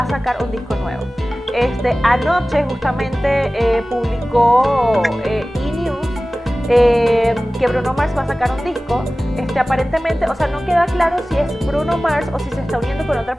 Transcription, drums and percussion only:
0.09 kick, cross-stick, low woodblock
0.27 high agogo
0.40 kick, cross-stick
0.57 cross-stick
0.70 kick, high agogo
1.18 kick, high agogo
1.31 low woodblock
1.48 cross-stick
1.61 kick, cross-stick, high agogo
1.92 kick
2.22 cross-stick, high agogo
2.52 cross-stick, low woodblock
2.69 high agogo
2.82 cross-stick
3.00 cross-stick
3.13 kick, high agogo
3.60 kick, high agogo
3.73 low woodblock
4.04 kick, high agogo
4.64 cross-stick, high agogo
4.94 cross-stick, low woodblock
5.12 high agogo
5.25 cross-stick
5.42 cross-stick
5.55 kick, high agogo, shaker
5.73 shaker
5.85 shaker
6.03 kick, high agogo, shaker
6.16 low woodblock, shaker
6.33 cross-stick, shaker
6.46 kick, cross-stick, high agogo, shaker
6.64 shaker
6.76 kick, shaker
6.94 shaker
7.06 cross-stick, high agogo, shaker
7.24 shaker
7.37 cross-stick, low woodblock, shaker
7.54 high agogo, shaker
7.67 cross-stick, shaker
7.85 cross-stick, shaker
7.98 kick, high agogo, shaker
8.16 shaker
8.28 shaker
8.45 kick, high agogo, shaker
8.58 low woodblock, shaker
8.76 cross-stick, shaker
8.89 high agogo, shaker
9.06 shaker
9.19 kick, shaker
9.36 shaker
9.49 cross-stick, high agogo, shaker
9.67 shaker
9.79 kick, cross-stick, low woodblock, shaker
9.97 high agogo, shaker
10.10 kick, cross-stick, shaker
10.27 cross-stick, shaker
10.40 kick, high agogo, shaker
10.58 shaker
10.70 shaker
10.88 kick, high agogo, shaker
11.01 low woodblock, shaker
11.18 cross-stick, shaker
11.31 kick, cross-stick, high agogo, shaker
11.49 shaker
11.61 kick, shaker
11.79 shaker
11.91 cross-stick, high agogo, shaker
12.09 shaker
12.21 cross-stick, low woodblock, shaker
12.39 high agogo, shaker
12.52 cross-stick, shaker
12.69 cross-stick, shaker
12.82 kick, high agogo, shaker
13.00 shaker
13.13 shaker

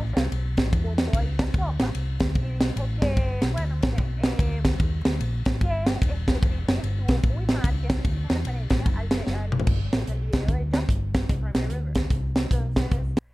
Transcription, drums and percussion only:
0.17 snare, ride bell
0.32 ride bell
0.57 kick, snare, ride bell
0.73 kick, ride bell
0.98 snare, ride bell
1.13 kick, ride bell
1.39 kick, snare, ride bell
1.54 kick, ride bell
1.80 snare, ride bell
1.95 ride bell
2.20 kick, snare, ride bell
2.35 kick, ride bell
2.61 snare, ride bell
2.77 ride bell
3.02 kick, snare, ride bell
3.17 kick, ride bell
3.42 snare, ride bell
3.57 ride bell
3.82 kick, snare, ride bell
3.98 kick, ride bell
4.24 snare, ride bell
4.39 kick, ride bell
4.65 kick, snare, ride bell
4.80 kick, ride bell
5.05 snare, ride bell
5.21 ride bell
5.45 kick, snare, ride bell
5.61 kick, ride bell
5.87 snare, ride bell
6.02 kick, ride bell
6.28 kick, snare, ride bell
6.43 kick, ride bell
6.68 snare, ride bell
6.84 ride bell
7.08 kick, snare, ride bell
7.23 kick, ride bell
7.49 snare, ride bell
7.64 kick, ride bell
7.90 kick, snare, ride bell
8.05 kick, ride bell
8.30 snare, ride bell
8.45 ride bell
8.70 kick, snare, ride bell
8.86 kick, ride bell
9.11 snare, ride bell
9.27 snare
9.52 mid tom
9.60 floor tom
9.67 kick, crash
9.93 snare, closed hi-hat
10.07 closed hi-hat
10.33 kick, snare, closed hi-hat
10.48 kick, closed hi-hat
10.74 snare, closed hi-hat
10.89 kick, closed hi-hat
11.15 kick, snare, closed hi-hat
11.29 kick, closed hi-hat
11.55 snare, closed hi-hat
11.70 closed hi-hat
11.95 kick, snare, closed hi-hat
12.10 kick, closed hi-hat
12.36 snare, closed hi-hat
12.51 kick, closed hi-hat
12.76 kick, snare, closed hi-hat
12.91 kick, closed hi-hat

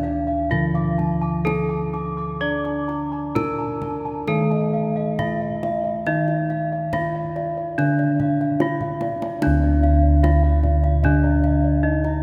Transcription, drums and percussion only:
0.04 kendang slap
0.52 kendang low
0.75 kendang slap
0.99 kendang low
1.47 kendang high
1.94 kendang slap
2.65 kendang slap
2.89 kendang slap
3.36 kendang slap, kendang high, kendang low
3.82 kendang slap, kendang low
4.27 kendang low
4.51 kendang slap
5.19 kendang high, kendang low
5.63 kendang slap, kendang high
6.06 kendang high
6.28 kendang slap
6.50 kendang slap
6.93 kendang slap, kendang high, kendang low
7.36 kendang slap
7.78 kendang low
7.99 kendang slap
8.20 kendang slap, kendang low
8.41 kendang slap
8.60 kendang slap, kendang high
8.81 kendang low
9.01 kendang high
9.22 kendang high
9.42 kendang high
9.84 kendang slap
10.24 kendang high
10.63 kendang slap, kendang low
10.84 kendang slap
11.04 kendang low
11.44 kendang slap
12.04 kendang slap

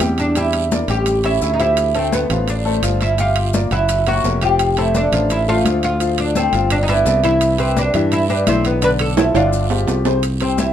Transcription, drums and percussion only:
0.00 high conga, high timbale, short guiro, maracas
0.18 high conga, high timbale, short guiro, maracas
0.35 high conga, high timbale, long guiro, maracas
0.53 high conga, high timbale, maracas
0.71 high conga, short guiro, maracas
0.88 high conga, high timbale, short guiro, maracas
1.06 high conga, high timbale, long guiro, maracas
1.24 high conga, high timbale, maracas
1.41 high conga, short guiro, maracas
1.60 high timbale, short guiro, maracas
1.77 high conga, high timbale, long guiro, maracas
1.95 high conga, high timbale, maracas
2.12 high conga, short guiro, maracas
2.30 high conga, low conga, high timbale, short guiro, maracas
2.48 high conga, high timbale, long guiro, maracas
2.66 high conga, maracas
2.83 high conga, high timbale, short guiro, maracas
3.01 high conga, high timbale, short guiro, maracas
3.18 high conga, high timbale, long guiro, maracas
3.36 high conga, high timbale, maracas
3.53 high conga, short guiro, maracas
3.71 high conga, high timbale, short guiro, maracas
3.89 high conga, high timbale, long guiro, maracas
4.06 high conga, high timbale, maracas
4.24 high conga, low timbale, short guiro, maracas
4.41 high timbale, short guiro, maracas
4.59 high conga, high timbale, long guiro, maracas
4.77 high conga, high timbale, maracas
4.95 high conga, short guiro, maracas
5.12 high conga, low conga, high timbale, short guiro, maracas
5.30 high conga, high timbale, long guiro, maracas
5.48 high conga, maracas
5.65 high conga, high timbale, short guiro, maracas
5.83 high conga, high timbale, short guiro, maracas
6.00 high conga, high timbale, long guiro, maracas
6.18 high conga, high timbale, maracas
6.35 high conga, short guiro, maracas
6.53 high conga, high timbale, short guiro, maracas
6.70 high conga, high timbale, long guiro, maracas
6.88 high conga, high timbale, maracas
7.06 high conga, low timbale, short guiro, maracas
7.24 high timbale, short guiro, maracas
7.41 high conga, high timbale, long guiro, maracas
7.58 high conga, high timbale, maracas
7.77 high conga, short guiro, maracas
7.94 high conga, low conga, high timbale, short guiro, maracas
8.12 high conga, high timbale, long guiro, maracas
8.29 high conga, maracas
8.47 high conga, high timbale, short guiro, maracas
8.64 high conga, high timbale, short guiro, maracas
8.82 high conga, high timbale, long guiro, maracas
8.99 high conga, high timbale, maracas
9.17 high conga, high timbale, short guiro, maracas
9.35 high timbale, short guiro, maracas
9.53 high conga, long guiro, maracas
9.70 high conga, low timbale, maracas
9.88 high conga, low timbale, short guiro, maracas
10.05 low timbale, short guiro, maracas
10.23 high conga, high timbale, long guiro, maracas
10.40 high conga, high timbale, maracas
10.58 high conga, short guiro, maracas

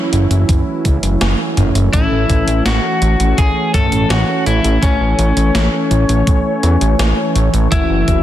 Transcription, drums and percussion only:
0.13 closed hi-hat
0.31 closed hi-hat
0.49 kick, closed hi-hat
0.85 kick, closed hi-hat
1.03 closed hi-hat
1.21 snare, closed hi-hat
1.57 closed hi-hat, mid tom
1.75 closed hi-hat
1.93 kick, closed hi-hat
2.30 kick, closed hi-hat
2.48 closed hi-hat
2.66 snare, closed hi-hat
3.02 closed hi-hat
3.20 closed hi-hat
3.38 kick, closed hi-hat
3.74 kick, closed hi-hat, mid tom
3.92 closed hi-hat
4.10 snare, closed hi-hat
4.46 closed hi-hat
4.64 closed hi-hat
4.83 kick, closed hi-hat
5.19 closed hi-hat
5.37 closed hi-hat
5.55 snare, closed hi-hat
5.91 closed hi-hat
6.09 closed hi-hat
6.27 kick, closed hi-hat
6.63 closed hi-hat
6.81 closed hi-hat
6.99 snare, closed hi-hat
7.36 closed hi-hat
7.54 closed hi-hat
7.72 kick, closed hi-hat
8.08 kick, closed hi-hat

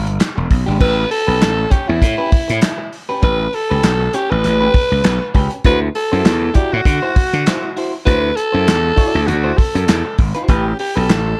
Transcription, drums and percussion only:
0.07 closed hi-hat
0.20 snare, clap, closed hi-hat
0.50 kick, open hi-hat
0.81 kick, crash
1.11 open hi-hat
1.41 snare, clap, closed hi-hat
1.71 kick, closed hi-hat
2.02 kick, closed hi-hat
2.32 kick, open hi-hat
2.49 closed hi-hat
2.61 snare, clap, closed hi-hat
2.93 open hi-hat
3.23 kick, closed hi-hat
3.53 open hi-hat
3.83 snare, clap, closed hi-hat
4.13 closed hi-hat
4.44 closed hi-hat
4.74 kick, open hi-hat
5.04 snare, clap, closed hi-hat
5.34 kick, open hi-hat
5.50 closed hi-hat
5.64 kick, closed hi-hat
5.95 open hi-hat
6.25 snare, clap, closed hi-hat
6.54 kick, closed hi-hat
6.85 kick, closed hi-hat
7.16 kick, open hi-hat
7.33 closed hi-hat
7.46 snare, clap, closed hi-hat
7.77 open hi-hat
8.07 kick, closed hi-hat
8.37 closed hi-hat
8.68 snare, clap, closed hi-hat
8.97 kick, open hi-hat
9.28 closed hi-hat
9.58 kick, open hi-hat
9.75 closed hi-hat
9.88 snare, clap, closed hi-hat
10.18 kick, open hi-hat
10.34 closed hi-hat
10.48 kick, closed hi-hat
10.79 open hi-hat
11.09 snare, clap, closed hi-hat

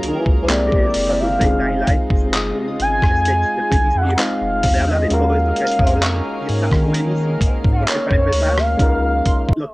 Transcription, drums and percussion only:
0.03 closed hi-hat
0.26 kick
0.49 clap, closed hi-hat
0.72 kick
0.94 open hi-hat
1.41 kick, closed hi-hat
1.87 kick, closed hi-hat
2.10 kick
2.34 clap, closed hi-hat
2.80 closed hi-hat
3.02 kick, cross-stick
3.25 closed hi-hat
3.72 kick, closed hi-hat
4.19 clap, closed hi-hat
4.63 kick, open hi-hat
5.10 closed hi-hat
5.56 closed hi-hat
5.72 closed hi-hat
5.79 kick
5.87 closed hi-hat
6.03 clap, closed hi-hat
6.49 open hi-hat
6.71 kick, cross-stick
6.94 closed hi-hat
7.41 kick, closed hi-hat
7.64 kick
7.88 clap, closed hi-hat
8.11 kick
8.32 open hi-hat
8.58 cross-stick
8.79 kick, closed hi-hat
9.26 kick, closed hi-hat
9.49 kick

